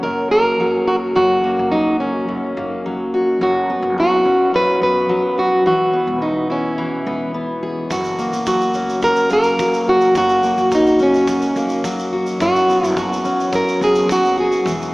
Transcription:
Already playing: C#2 F#3 A#3 C#4
0.03 F#2 A#4
0.31 F#1 A#3 A#4
0.60 F#3
0.88 F#4
1.15 F#1 F#2 F#4
1.44 A#3
1.59 F#1
1.71 F#3 D#4
2.00 C#2 C#4
2.28 F#2
2.57 F#1 A#3
2.86 F#3
3.14 F#4
3.41 F#1 F#2 F#4
3.70 B3
3.82 F#1
3.98 F#3 F#4
4.25 F#2 C#4
4.54 F#2 B4
4.81 F#1 B3 B4
5.09 F#3
5.38 F#4
5.65 E1 E3 F#4
5.93 B3
6.07 E1
6.21 B3 D#4
6.50 B1 C#4 E4
6.78 E3
7.06 E1 B3
7.34 B3
7.63 G#4
7.90 F#1 F#2 F#4, kick, shaker
8.04 shaker
8.19 A#3, shaker
8.33 F#1, shaker
8.46 F#3 F#4, kick, shaker
8.62 shaker
8.74 C#2 C#4, shaker
8.89 shaker
9.02 F#2 A#4, kick, shaker
9.16 shaker
9.30 F#1 A#3 A#4, shaker
9.44 shaker
9.59 F#3, kick, shaker
9.74 shaker
9.87 F#4
10.01 shaker
10.15 F#1 F#2 F#4, kick, shaker
10.29 shaker
10.43 A#3, shaker
10.58 F#1, shaker
10.71 F#3 D#4, kick, shaker
10.87 shaker
10.99 C#2 C#4, shaker
11.14 shaker
11.27 F#2, kick, shaker
11.42 shaker
11.56 F#1 A#3, shaker
11.69 shaker
11.84 F#3, kick, shaker
11.99 shaker
12.13 F#4
12.26 shaker
12.40 F#1 F#2 F#4, kick, shaker
12.55 shaker
12.68 B3, shaker
12.83 F#1 E4, shaker
12.96 F#3 F#4, kick, shaker
13.13 shaker
13.24 F#2 C#4, shaker
13.40 shaker
13.52 F#2 A#4, kick, shaker
13.68 shaker
13.81 F#1 B3 G#4, shaker
13.95 shaker
14.09 F#3 F#4, kick, shaker
14.25 shaker
14.37 F#4 G#4
14.52 shaker
14.65 E1 E3, kick, shaker
14.82 shaker

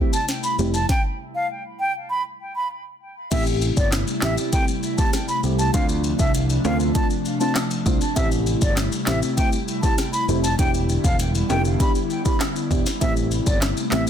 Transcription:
Already playing: C3 G3 A3 C4 E4
0.00 E4 G4
0.13 A5, maracas
0.28 snare, closed hi-hat, maracas
0.43 B5, maracas
0.59 F1 A3 C4 E4 G4, maracas
0.74 A5, maracas
0.89 G5, kick, snare
1.35 F5
1.80 G5
2.10 B5
2.56 B5
3.31 A1 C3 G3 A3 C4 E4 G4 E5, kick, closed hi-hat, crash, maracas
3.47 maracas
3.62 maracas
3.77 G1 D5, kick, maracas
3.92 snare, clap, closed hi-hat, maracas
4.07 maracas
4.22 A1 A3 C4 E4 G4 E5, snare, clap, maracas
4.38 maracas
4.53 A3 C4 E4 G4 G5, kick, closed hi-hat, maracas
4.68 maracas
4.83 maracas
4.98 A3 C4 E4 G4 A5, kick, maracas
5.13 cross-stick, snare, closed hi-hat, maracas
5.28 B5, maracas
5.44 C2 A3 C4 E4 G4, maracas
5.59 A5, maracas
5.74 D2 F3 A3 C4 D4 F4 F5, kick, closed hi-hat, maracas
5.89 maracas
6.04 maracas
6.19 C2 E5, kick, maracas
6.34 closed hi-hat, maracas
6.50 maracas
6.65 D2 A3 C4 D4 F4 F5, high timbale, maracas
6.80 maracas
6.95 A3 C4 D4 F4 A5, kick, closed hi-hat, maracas
7.10 maracas
7.25 maracas
7.40 A3 C4 D4 F4 A5, maracas
7.55 cross-stick, snare, clap, closed hi-hat, maracas
7.71 maracas
7.86 C2 A3 C4 D4 F4, kick, maracas
8.01 maracas
8.16 A1 G3 A3 C4 E4 G4 E5, kick, closed hi-hat, maracas
8.32 maracas
8.46 maracas
8.61 G1 D5, kick, maracas
8.76 snare, clap, closed hi-hat, maracas
8.92 maracas
9.06 A1 A3 C4 E4 G4 E5, snare, clap, maracas
9.22 maracas
9.37 A3 C4 E4 G4 G5, kick, closed hi-hat, maracas
9.53 maracas
9.68 maracas
9.83 A3 C4 E4 G4 A5, kick, maracas
9.98 cross-stick, snare, closed hi-hat, maracas
10.13 B5, maracas
10.28 F1 A3 C4 E4 G4, maracas
10.43 A5, maracas
10.59 E1 D3 B3 D4 E4 G4 G5, kick, closed hi-hat, maracas
10.74 maracas
10.89 maracas
11.04 E1 F5, kick, maracas
11.19 closed hi-hat, maracas
11.35 maracas
11.50 F1 B3 D4 E4 G4 G5, high timbale, maracas
11.65 maracas
11.80 B3 D4 E4 G4 B5, kick, closed hi-hat, maracas
11.95 maracas
12.10 maracas
12.25 B3 D4 E4 G4 B5, kick, maracas
12.40 cross-stick, snare, clap, closed hi-hat, maracas
12.56 maracas
12.71 E1 B3 D4 E4 G4, kick, maracas
12.86 snare, maracas
13.01 A1 C3 A3 C4 E4 G4 E5, kick, closed hi-hat, maracas
13.17 maracas
13.31 maracas
13.46 G1 D5, kick, maracas
13.61 snare, clap, closed hi-hat, maracas
13.77 maracas
13.91 A1 A3 C4 E4 G4 E5, snare, clap, maracas

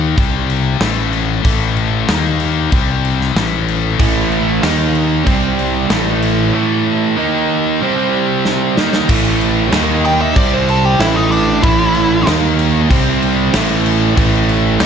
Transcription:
Already playing: D#2 D#3 A#3 D#4
0.17 C2 C3 G3 C4, kick, crash
0.50 crash
0.80 A1 A2 E3 A3, snare, crash
1.13 crash
1.45 A1 A2 E3 A3, kick, crash
1.77 crash
2.09 D#2 D#3 A#3 D#4, snare, crash
2.40 crash
2.72 C2 C3 G3 C4, kick, crash
3.05 crash
3.21 snare
3.36 A1 A2 E3 A3, snare, crash
3.68 crash
4.00 A1 A2 E3 A3, kick, crash
4.32 crash
4.63 D#2 D#3 A#3 D#4, snare, crash
4.95 crash
5.26 C2 C3 G3 C4, kick, crash
5.59 crash
5.90 A1 A2 E3 A3, snare, crash
6.22 crash
6.53 A2 E3 A3
7.17 D#3 A#3 D#4
7.81 C3 G3 C4
8.45 snare
8.77 D#3 A#3 D#4, snare
8.93 snare
9.09 A1 A2 E3 A3, kick, crash
9.41 crash
9.72 D#2 D#3 A#3 D#4, snare, crash
10.05 G5, crash
10.21 E5
10.36 C2 C3 G3 C4 D5, kick, crash
10.53 C5
10.68 A4, crash
10.85 G4
10.99 A1 A2 E3 A3 E4, snare, crash
11.16 D#4
11.31 D4, crash
11.63 A1 A2 E3 A3 E4, kick, crash
11.95 crash
12.27 D#2 D#3 A#3 D#4, snare, crash
12.59 crash
12.89 C2 C3 G3 C4, kick, crash
13.22 crash
13.54 A1 A2 E3 A3, snare, crash
13.86 crash
14.16 A1 A2 E3 A3, kick, crash
14.49 crash
14.80 D#2 D#3 A#3 D#4, snare, crash

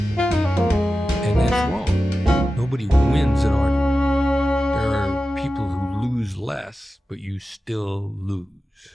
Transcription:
Already playing: G#2
0.17 F4
0.31 F#2 D#4, kick, hi-hat pedal, ride
0.45 C#4
0.56 F3 G#3 A#3 C4 F4, ride
0.70 F2 G#3, kick, ride
1.09 D#2, kick, snare, hi-hat pedal, ride
1.34 F#3 A3 A#3 C4 E4, kick
1.48 D2 B3, ride
1.75 muted upright bass stroke
1.87 F#2 F#3 A3 C4 D4, kick, hi-hat pedal, ride
2.12 ride
2.25 C#2 C#3 G#3 B3 C#4 D#4 F4, kick, snare
2.89 C#2 C#3 G#3 B3 C#4 D#4 F4, kick, crash

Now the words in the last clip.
Mhm. And that's wrong. Nobody wins an argument. There are people who lose less, but you still lose.